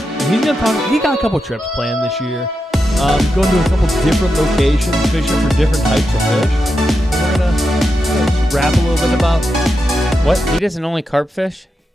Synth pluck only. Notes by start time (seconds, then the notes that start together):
2.74 E5
3.08 F#5
3.43 E5
4.12 E5
4.58 E5
4.93 E5
5.27 E5
5.51 A5
5.85 F#5
6.08 A5
6.20 F#5
6.43 F#5
6.78 A5
7.12 F#5
7.81 F#5
8.28 F#5
8.62 F#5
8.97 F#5
9.20 A5
9.54 G#5
9.78 A5
9.89 G#5
10.12 E5
10.47 F#5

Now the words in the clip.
and he's going to talk. About, he got a couple trips planned this year, um, going to a couple different locations, fishing for different types of fish, and we're gonna, you know, just rap a little bit about. What? He doesn't only carp fish?